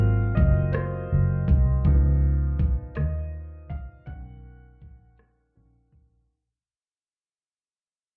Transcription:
0.00 0.33 G#1 medium
0.00 0.12 F#3 medium
0.00 0.12 A#3 soft
0.00 0.12 C4 soft
0.00 0.13 F4 medium
0.00 0.38 F5 loud
0.35 1.07 F#1 medium
0.35 0.74 D#5 medium
0.35 kick medium
0.35 closed hi-hat medium
0.72 1.52 C5 medium
0.72 cross-stick medium
0.72 closed hi-hat medium
1.12 1.45 F#1 medium
1.48 1.82 C2 medium
1.48 kick medium
1.48 closed hi-hat medium
1.85 2.55 C#2 medium
1.85 2.92 F3 soft
1.85 2.92 B3 soft
1.85 2.93 D#4 medium
1.85 kick medium
1.85 closed hi-hat medium
2.59 muted fingered electric bass stroke soft
2.59 kick medium
2.59 closed hi-hat medium
2.95 3.71 D#2 medium
2.95 3.72 D#5 medium
2.95 cross-stick medium
2.95 closed hi-hat medium
3.70 4.04 A#1 medium
3.70 4.08 F5 medium
3.70 kick medium
3.70 closed hi-hat soft
4.06 4.77 B1 medium
4.06 5.14 D#3 soft
4.06 5.14 A#3 soft
4.06 5.14 C#4 medium
4.06 5.51 F#5 medium
4.06 kick medium
4.06 closed hi-hat medium
4.82 5.52 A#1 medium
4.82 kick medium
4.82 closed hi-hat medium
5.18 cross-stick medium
5.18 closed hi-hat medium
5.55 5.89 A#1 medium
5.55 5.88 D#3 soft
5.55 5.89 A#3 soft
5.55 5.89 C#4 soft
5.92 6.26 A#1 medium
5.92 kick medium
5.92 closed hi-hat medium

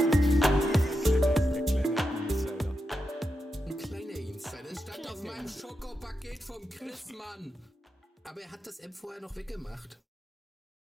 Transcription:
0.00 cabasa soft
0.13 0.39 C2 medium
0.13 0.42 D4 medium
0.13 kick loud
0.13 cabasa soft
0.30 cabasa soft
0.43 0.58 G1 medium
0.43 0.60 G4 medium
0.43 clap medium
0.43 cabasa medium
0.61 cabasa soft
0.74 kick medium
0.74 cabasa soft
0.92 cabasa soft
1.05 1.32 C2 medium
1.05 1.22 A4 medium
1.05 cabasa medium
1.22 1.35 D5 medium
1.22 cabasa soft
1.36 1.51 C2 loud
1.36 1.83 C4 medium
1.36 kick medium
1.36 cabasa soft
1.54 cabasa soft
1.66 1.81 C2 medium
1.66 cabasa medium
1.84 1.92 E4 medium
1.84 cabasa soft
1.98 2.28 D4 medium
1.98 kick medium
1.98 clap medium
1.98 cabasa soft
2.16 cabasa soft
2.29 2.44 C2 medium
2.29 2.46 G4 medium
2.29 cabasa medium
2.47 cabasa soft
2.60 2.75 C2 medium
2.60 kick loud
2.60 cabasa soft
2.78 cabasa soft
2.91 3.06 G1 medium
2.91 3.07 A4 medium
2.91 clap medium
2.91 cabasa medium
3.08 3.21 D5 medium
3.08 cabasa soft
3.22 3.68 C4 medium
3.22 kick medium
3.22 cabasa soft
3.40 cabasa soft
3.53 3.67 G1 loud
3.53 cabasa medium
3.70 3.78 E4 medium
3.70 cabasa soft
3.83 3.98 F2 loud
3.83 4.13 D4 medium
3.83 kick medium
3.83 cabasa soft
4.02 cabasa soft
4.15 4.29 F2 medium
4.15 4.31 G4 medium
4.15 cabasa medium
4.33 cabasa soft
4.46 kick medium
4.46 clap medium
4.46 cabasa soft
4.64 cabasa soft
4.76 4.91 F2 medium
4.76 4.93 A4 medium
4.76 cabasa medium
4.76 low woodblock medium
4.94 5.07 D5 medium
4.94 cabasa soft
5.07 5.34 F2 medium
5.07 5.54 C4 medium
5.07 kick medium
5.07 cabasa soft
5.25 cabasa soft
5.38 5.53 F1 medium
5.38 clap medium
5.38 cabasa medium
5.56 5.63 F4 medium
5.56 cabasa soft
5.69 5.99 D4 medium
5.69 kick medium
5.69 cabasa soft
5.87 cabasa soft
6.00 6.27 F2 medium
6.00 6.17 G4 medium
6.00 cabasa medium
6.18 cabasa soft
6.31 6.46 F2 medium
6.31 kick medium
6.31 cabasa soft
6.49 cabasa soft
6.62 6.77 F2 medium
6.62 6.79 A4 medium
6.62 cabasa medium
6.80 6.92 D5 medium
6.80 cabasa soft
6.93 7.40 C4 medium
6.93 kick medium
6.93 clap medium
6.93 cabasa soft
7.11 cabasa soft
7.23 7.39 F2 medium
7.23 cabasa medium
7.23 low woodblock medium
7.42 7.49 F4 medium
7.42 cabasa soft
7.55 7.70 F2 medium
7.55 7.71 D4 medium
7.55 kick medium
7.55 cabasa soft
7.73 cabasa soft
7.85 8.00 C2 medium
7.85 clap medium
7.85 cabasa medium
8.03 8.16 F4 medium
8.03 cabasa soft
8.03 low woodblock medium
8.17 8.33 A4 medium
8.17 kick medium
8.17 cabasa soft
8.35 cabasa soft
8.48 8.62 F2 medium
8.48 8.63 D4 medium
8.48 cabasa medium
8.65 8.77 E4 loud
8.65 cabasa soft

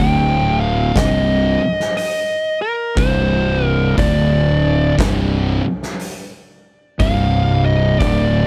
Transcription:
0.00 0.91 D1 medium
0.00 0.95 D2 medium
0.00 0.95 A2 medium
0.00 0.95 D3 medium
0.00 0.60 G5 loud
0.60 0.97 F5 medium
0.95 1.57 C1 medium
0.95 1.59 C2 medium
0.95 1.59 G2 medium
0.95 1.59 C3 loud
0.95 1.96 D#5 loud
0.95 kick loud
0.95 snare loud
0.95 open hi-hat medium
1.80 snare soft
1.97 2.58 D#5 medium
1.97 open hi-hat medium
2.62 2.98 A#4 medium
2.96 3.94 C1 medium
2.96 3.96 C2 medium
2.96 3.97 G2 loud
2.96 3.97 C3 loud
2.96 3.66 C5 medium
2.96 kick loud
2.96 open hi-hat medium
3.66 3.94 A#4 medium
3.97 4.94 D1 medium
3.97 4.97 D2 loud
3.97 4.97 A2 medium
3.97 4.98 D3 loud
3.97 4.95 D5 medium
3.97 kick loud
3.97 open hi-hat medium
4.98 5.59 C1 medium
4.98 5.62 C2 loud
4.98 5.62 G2 loud
4.98 5.62 C3 loud
4.98 kick loud
4.98 snare loud
4.98 open hi-hat medium
5.83 snare soft
6.00 open hi-hat medium
6.99 7.96 C1 medium
6.99 7.99 C2 loud
6.99 7.99 G2 loud
6.99 7.99 C3 loud
6.99 7.65 F5 medium
6.99 kick loud
6.99 open hi-hat medium
7.65 7.99 D#5 medium
7.99 8.47 D1 medium
7.99 8.47 D2 medium
7.99 8.47 A2 medium
7.99 8.47 D3 medium
7.99 8.47 D5 medium
7.99 kick loud
7.99 open hi-hat medium

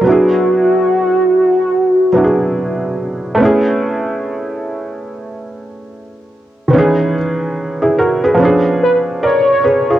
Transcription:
0.01 2.08 F#3 medium
0.01 2.09 B3 medium
0.06 2.11 D4 medium
0.06 2.12 E4 medium
0.06 2.98 F#4 loud
0.12 2.13 G#4 medium
2.13 3.38 F#3 soft
2.13 3.36 B3 soft
2.13 3.40 D4 soft
2.13 3.40 E4 soft
2.17 2.24 F#4 soft
2.24 3.44 G#4 medium
3.35 6.66 A3 medium
3.35 6.68 B3 medium
3.40 6.69 C#4 medium
3.40 6.70 E4 medium
3.45 6.71 G#4 medium
6.68 6.78 D#3 medium
6.68 8.35 B3 medium
6.73 8.37 E3 medium
6.73 8.36 C#4 medium
6.73 7.15 D#4 medium
6.79 7.16 G#4 medium
7.82 7.97 E4 soft
7.82 7.97 G#4 medium
7.98 8.22 F#4 soft
7.98 8.22 A#4 medium
8.24 8.43 G#4 soft
8.24 8.63 B4 medium
8.34 9.99 F3 medium
8.34 9.99 B3 medium
8.40 9.99 C#4 medium
8.40 9.99 D4 medium
8.45 9.24 G#4 medium
8.83 8.97 B4 loud
9.23 9.62 A#4 medium
9.23 9.99 C#5 loud
9.23 9.99 D5 medium
9.64 9.89 G#4 soft
9.64 9.88 B4 medium
9.90 9.99 F4 soft
9.90 9.99 G#4 medium

